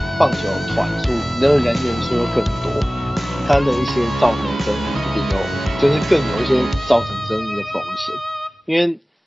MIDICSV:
0, 0, Header, 1, 6, 480
1, 0, Start_track
1, 0, Tempo, 710059
1, 708, Time_signature, 4, 2, 24, 8
1, 6002, End_track
2, 0, Start_track
2, 0, Title_t, "Lead electric guitar"
2, 0, Program_c, 0, 29
2, 0, Note_on_c, 0, 78, 87
2, 709, Note_off_c, 0, 78, 0
2, 711, Note_on_c, 0, 76, 87
2, 2392, Note_on_c, 0, 73, 93
2, 2441, Note_off_c, 0, 76, 0
2, 3054, Note_off_c, 0, 73, 0
2, 3054, Note_on_c, 0, 71, 93
2, 3345, Note_off_c, 0, 71, 0
2, 3348, Note_on_c, 0, 75, 86
2, 3592, Note_on_c, 0, 78, 87
2, 3596, Note_off_c, 0, 75, 0
2, 3822, Note_off_c, 0, 78, 0
2, 3825, Note_on_c, 0, 76, 102
2, 4311, Note_on_c, 0, 75, 86
2, 4321, Note_off_c, 0, 76, 0
2, 5719, Note_off_c, 0, 75, 0
2, 6002, End_track
3, 0, Start_track
3, 0, Title_t, "Clean electric guitar"
3, 0, Program_c, 1, 27
3, 0, Note_on_c, 1, 45, 70
3, 0, Note_on_c, 1, 64, 73
3, 229, Note_on_c, 1, 57, 68
3, 467, Note_on_c, 1, 52, 65
3, 709, Note_off_c, 1, 45, 0
3, 709, Note_off_c, 1, 57, 0
3, 711, Note_on_c, 1, 40, 70
3, 948, Note_off_c, 1, 52, 0
3, 951, Note_on_c, 1, 52, 71
3, 1196, Note_on_c, 1, 59, 67
3, 1426, Note_off_c, 1, 64, 0
3, 1429, Note_on_c, 1, 64, 74
3, 1668, Note_on_c, 1, 47, 70
3, 1671, Note_off_c, 1, 40, 0
3, 1673, Note_off_c, 1, 59, 0
3, 1908, Note_off_c, 1, 64, 0
3, 1910, Note_on_c, 1, 66, 75
3, 1931, Note_off_c, 1, 52, 0
3, 2147, Note_on_c, 1, 59, 65
3, 2386, Note_off_c, 1, 47, 0
3, 2388, Note_off_c, 1, 59, 0
3, 2389, Note_on_c, 1, 49, 61
3, 2390, Note_off_c, 1, 66, 0
3, 2622, Note_off_c, 1, 49, 0
3, 2630, Note_on_c, 1, 49, 71
3, 2867, Note_on_c, 1, 52, 67
3, 3108, Note_on_c, 1, 61, 63
3, 3351, Note_on_c, 1, 64, 73
3, 3583, Note_off_c, 1, 61, 0
3, 3591, Note_on_c, 1, 61, 71
3, 3825, Note_off_c, 1, 64, 0
3, 3829, Note_off_c, 1, 49, 0
3, 3833, Note_on_c, 1, 64, 77
3, 4068, Note_off_c, 1, 52, 0
3, 4070, Note_on_c, 1, 56, 68
3, 4310, Note_on_c, 1, 52, 67
3, 4549, Note_off_c, 1, 52, 0
3, 4549, Note_off_c, 1, 56, 0
3, 4549, Note_off_c, 1, 61, 0
3, 4550, Note_off_c, 1, 64, 0
3, 6002, End_track
4, 0, Start_track
4, 0, Title_t, "Overdriven electric guitar"
4, 0, Program_c, 2, 29
4, 2624, Note_on_c, 2, 49, 82
4, 2627, Note_on_c, 2, 56, 98
4, 2632, Note_on_c, 2, 61, 99
4, 2859, Note_off_c, 2, 49, 0
4, 2863, Note_off_c, 2, 56, 0
4, 2867, Note_on_c, 2, 49, 87
4, 2868, Note_off_c, 2, 61, 0
4, 2871, Note_on_c, 2, 56, 80
4, 2876, Note_on_c, 2, 61, 88
4, 3099, Note_off_c, 2, 49, 0
4, 3103, Note_off_c, 2, 56, 0
4, 3107, Note_off_c, 2, 61, 0
4, 3107, Note_on_c, 2, 49, 89
4, 3111, Note_on_c, 2, 56, 94
4, 3115, Note_on_c, 2, 61, 103
4, 3341, Note_off_c, 2, 49, 0
4, 3347, Note_off_c, 2, 56, 0
4, 3350, Note_off_c, 2, 61, 0
4, 3350, Note_on_c, 2, 49, 77
4, 3355, Note_on_c, 2, 56, 86
4, 3358, Note_on_c, 2, 61, 92
4, 3580, Note_off_c, 2, 49, 0
4, 3584, Note_off_c, 2, 56, 0
4, 3588, Note_on_c, 2, 49, 95
4, 3591, Note_off_c, 2, 61, 0
4, 3592, Note_on_c, 2, 56, 97
4, 3599, Note_on_c, 2, 61, 96
4, 3821, Note_off_c, 2, 49, 0
4, 3826, Note_off_c, 2, 56, 0
4, 3829, Note_on_c, 2, 49, 86
4, 3830, Note_off_c, 2, 61, 0
4, 3834, Note_on_c, 2, 56, 99
4, 3839, Note_on_c, 2, 61, 92
4, 4061, Note_off_c, 2, 49, 0
4, 4066, Note_off_c, 2, 56, 0
4, 4067, Note_off_c, 2, 61, 0
4, 4069, Note_on_c, 2, 49, 84
4, 4074, Note_on_c, 2, 56, 91
4, 4076, Note_on_c, 2, 61, 93
4, 4301, Note_off_c, 2, 49, 0
4, 4304, Note_off_c, 2, 56, 0
4, 4307, Note_off_c, 2, 61, 0
4, 4309, Note_on_c, 2, 49, 88
4, 4312, Note_on_c, 2, 56, 84
4, 4315, Note_on_c, 2, 61, 87
4, 4534, Note_off_c, 2, 49, 0
4, 4536, Note_off_c, 2, 56, 0
4, 4537, Note_off_c, 2, 61, 0
4, 6002, End_track
5, 0, Start_track
5, 0, Title_t, "Picked electric bass"
5, 0, Program_c, 3, 34
5, 0, Note_on_c, 3, 30, 86
5, 166, Note_off_c, 3, 30, 0
5, 233, Note_on_c, 3, 30, 82
5, 413, Note_off_c, 3, 30, 0
5, 471, Note_on_c, 3, 33, 86
5, 651, Note_off_c, 3, 33, 0
5, 704, Note_on_c, 3, 28, 96
5, 887, Note_off_c, 3, 28, 0
5, 949, Note_on_c, 3, 28, 75
5, 1131, Note_off_c, 3, 28, 0
5, 1191, Note_on_c, 3, 28, 79
5, 1372, Note_off_c, 3, 28, 0
5, 1431, Note_on_c, 3, 34, 85
5, 1612, Note_off_c, 3, 34, 0
5, 1666, Note_on_c, 3, 35, 93
5, 1849, Note_off_c, 3, 35, 0
5, 1903, Note_on_c, 3, 35, 92
5, 2087, Note_off_c, 3, 35, 0
5, 2146, Note_on_c, 3, 35, 82
5, 2329, Note_off_c, 3, 35, 0
5, 2386, Note_on_c, 3, 37, 87
5, 2569, Note_off_c, 3, 37, 0
5, 2629, Note_on_c, 3, 37, 84
5, 2811, Note_off_c, 3, 37, 0
5, 2867, Note_on_c, 3, 37, 88
5, 3049, Note_off_c, 3, 37, 0
5, 3110, Note_on_c, 3, 37, 83
5, 3292, Note_off_c, 3, 37, 0
5, 3348, Note_on_c, 3, 37, 80
5, 3530, Note_off_c, 3, 37, 0
5, 3587, Note_on_c, 3, 42, 97
5, 3769, Note_off_c, 3, 42, 0
5, 3828, Note_on_c, 3, 35, 92
5, 4010, Note_off_c, 3, 35, 0
5, 4073, Note_on_c, 3, 35, 91
5, 4253, Note_off_c, 3, 35, 0
5, 4314, Note_on_c, 3, 37, 91
5, 4493, Note_off_c, 3, 37, 0
5, 6002, End_track
6, 0, Start_track
6, 0, Title_t, "Drums"
6, 220, Note_on_c, 9, 38, 108
6, 220, Note_on_c, 9, 46, 55
6, 288, Note_off_c, 9, 38, 0
6, 288, Note_off_c, 9, 46, 0
6, 702, Note_on_c, 9, 46, 58
6, 703, Note_on_c, 9, 36, 102
6, 770, Note_off_c, 9, 46, 0
6, 771, Note_off_c, 9, 36, 0
6, 1182, Note_on_c, 9, 38, 100
6, 1182, Note_on_c, 9, 46, 49
6, 1250, Note_off_c, 9, 38, 0
6, 1250, Note_off_c, 9, 46, 0
6, 1662, Note_on_c, 9, 46, 49
6, 1664, Note_on_c, 9, 36, 98
6, 1729, Note_off_c, 9, 46, 0
6, 1732, Note_off_c, 9, 36, 0
6, 1904, Note_on_c, 9, 36, 81
6, 1971, Note_off_c, 9, 36, 0
6, 2141, Note_on_c, 9, 38, 107
6, 2141, Note_on_c, 9, 46, 55
6, 2209, Note_off_c, 9, 38, 0
6, 2209, Note_off_c, 9, 46, 0
6, 2386, Note_on_c, 9, 36, 102
6, 2454, Note_off_c, 9, 36, 0
6, 2508, Note_on_c, 9, 38, 33
6, 2576, Note_off_c, 9, 38, 0
6, 2625, Note_on_c, 9, 46, 51
6, 2693, Note_off_c, 9, 46, 0
6, 3106, Note_on_c, 9, 38, 101
6, 3106, Note_on_c, 9, 46, 50
6, 3174, Note_off_c, 9, 38, 0
6, 3174, Note_off_c, 9, 46, 0
6, 3584, Note_on_c, 9, 46, 52
6, 3588, Note_on_c, 9, 36, 100
6, 3651, Note_off_c, 9, 46, 0
6, 3655, Note_off_c, 9, 36, 0
6, 3829, Note_on_c, 9, 36, 89
6, 3896, Note_off_c, 9, 36, 0
6, 4068, Note_on_c, 9, 38, 101
6, 4068, Note_on_c, 9, 46, 50
6, 4136, Note_off_c, 9, 38, 0
6, 4136, Note_off_c, 9, 46, 0
6, 4547, Note_on_c, 9, 36, 105
6, 4547, Note_on_c, 9, 49, 87
6, 4615, Note_off_c, 9, 36, 0
6, 4615, Note_off_c, 9, 49, 0
6, 6002, End_track
0, 0, End_of_file